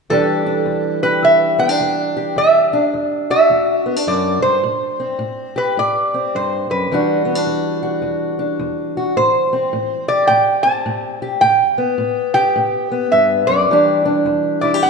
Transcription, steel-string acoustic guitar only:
0.10 E2 E3 G3 D4 G4
0.46 D4
0.66 E2
1.04 G4
1.23 E2
1.58 B3
1.69 D4
1.80 E2
2.17 G4
2.36 E2
2.73 D4
2.94 E2
3.30 F#4
3.50 E2
3.86 B3
3.96 D4
4.07 F#2
4.42 G2
4.63 A2
5.00 C4
5.19 A2
5.56 G4
5.77 A2
6.14 C4
6.35 G2
6.70 F#2
6.91 E2 E3 G3 D4 F#4
7.25 B3
7.35 D4
7.46 E2
7.83 F#4
8.02 E2
8.39 D4
8.59 E2
8.97 F#4
9.17 A2
9.53 C4
9.73 A2
10.08 G4
10.29 A2
10.65 C4
10.86 A2
11.22 G4
11.42 A2
11.78 B3
11.98 A2
12.35 G4
12.56 A2
12.92 B3
13.12 G2
13.49 F#2
13.70 E2 E3 G3 D4 G4
14.06 D4
14.26 E2
14.63 E4
14.74 G4
14.85 E2

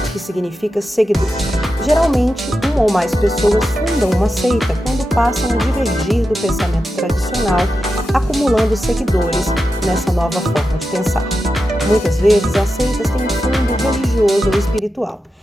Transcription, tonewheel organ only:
1.15 A3 C4 E4 G4 B4
1.53 A3 C4 E4 G4 B4
1.89 A3 C4 E4 G4 B4
3.13 A3 B3 D4 F#4 B4
3.51 A3 B3 D4 F#4 B4
3.87 A3 B3 D4 F#4 B4
5.11 A3 D4 E4 G4 C5
5.50 A3 D4 E4 G4 C5
5.86 A3 D4 E4 G4 C5
7.10 A3 D4 F#4 G4 B4
7.48 A3 D4 F#4 G4 B4
7.84 A3 D4 F#4 G4 B4
9.08 A3 C4 E4 G4 B4
9.46 A3 C4 E4 G4 B4
9.82 A3 C4 E4 G4 B4
11.06 A3 B3 D4 F#4 B4
11.45 A3 B3 D4 F#4 B4
11.81 A3 B3 D4 F#4 B4
13.05 A3 D4 E4 G4 C5
13.43 A3 D4 E4 G4 C5
13.79 A3 D4 E4 G4 C5

